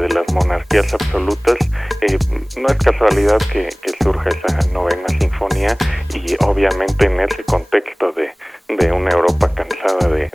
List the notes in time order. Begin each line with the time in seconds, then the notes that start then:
Already playing: D2
0.10 cross-stick, shaker
0.28 D2, shaker
0.41 kick, shaker
0.71 A#1, cross-stick, open hi-hat, shaker
0.88 shaker
1.01 D2, kick, cross-stick, clap, shaker
1.30 A#1, shaker
1.48 shaker
1.61 G#1, kick, shaker
1.91 cross-stick, shaker
2.08 G1, shaker
2.21 kick, shaker
2.50 shaker
2.68 G#1, shaker
2.81 kick, shaker
3.11 A#1, cross-stick, open hi-hat, shaker
3.29 shaker
3.41 kick, cross-stick, clap, shaker
3.71 shaker
3.88 shaker
4.01 D#2, kick, shaker
4.31 cross-stick, shaker
4.48 D2, shaker
4.61 kick, shaker
4.90 cross-stick, shaker
5.08 D2, shaker
5.21 kick, shaker
5.51 A#1, cross-stick, open hi-hat, shaker
5.69 shaker
5.81 D2, kick, cross-stick, clap, shaker
6.11 A#1, shaker
6.28 shaker
6.41 G#1, kick, shaker
6.71 cross-stick, shaker
6.88 G1, shaker
7.01 kick, shaker
7.30 cross-stick, shaker
7.48 G#1, shaker
8.81 D#2, kick, shaker
9.11 cross-stick, shaker
9.28 D2, shaker
9.41 kick, shaker
9.70 cross-stick, shaker
9.88 shaker
10.01 D#2, kick, shaker